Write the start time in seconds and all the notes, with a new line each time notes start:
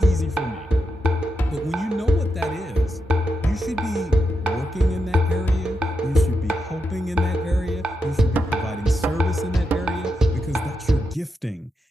0.03 bombo rim, bombo low, cowbell, djembe slap, djembe bass
0.20 djembe slap, djembe tone
0.37 bombo rim, cowbell, djembe slap
0.71 bombo low, cowbell, djembe tone
0.89 bombo rim
1.05 bombo rim, cowbell, djembe bass
1.22 cowbell, djembe tone
1.39 bombo low, djembe slap
1.57 cowbell
1.74 bombo rim
1.91 cowbell
2.08 bombo rim, bombo low, cowbell, djembe slap, djembe bass
2.26 djembe slap, djembe tone
2.42 bombo rim, cowbell, djembe slap
2.76 bombo low, cowbell, djembe tone
3.10 bombo rim, cowbell, djembe bass
3.27 cowbell, djembe tone
3.44 bombo low, djembe slap
3.62 cowbell
3.78 bombo rim, djembe tone
3.95 cowbell
4.12 bombo rim, bombo low, cowbell, djembe slap, djembe bass
4.30 djembe slap, djembe tone
4.46 bombo rim, cowbell, djembe slap
4.80 bombo low, cowbell, djembe tone
4.97 bombo rim
5.14 bombo rim, cowbell, djembe bass
5.31 cowbell, djembe tone
5.48 bombo low, djembe slap
5.65 cowbell
5.82 bombo rim, djembe tone
5.99 cowbell
6.15 bombo rim, bombo low, cowbell, djembe bass
6.33 djembe slap, djembe tone
6.50 bombo rim, cowbell, djembe slap
6.67 djembe slap
6.84 djembe tone
7.01 bombo rim
7.17 bombo rim, cowbell, djembe bass
7.34 cowbell, djembe slap, djembe tone
7.51 bombo low, djembe bass
7.68 cowbell, djembe bass
7.85 bombo rim, djembe slap
8.02 bombo rim, cowbell, djembe slap
8.19 bombo rim, bombo low, cowbell, djembe slap, djembe bass, shekere
8.35 djembe slap, djembe tone
8.52 bombo rim, cowbell, djembe slap
8.85 bombo low, cowbell, djembe tone, shekere
9.03 bombo rim, djembe slap
9.20 bombo rim, cowbell, djembe bass
9.38 cowbell
9.54 bombo low, djembe slap, shekere
9.71 cowbell, djembe slap
9.88 bombo rim, djembe tone
10.05 cowbell, shekere
10.21 bombo rim, bombo low, cowbell, djembe slap, djembe bass, shekere
10.39 djembe slap, djembe tone
10.55 bombo rim, djembe slap
10.88 bombo low, cowbell, djembe tone, shekere
11.06 bombo rim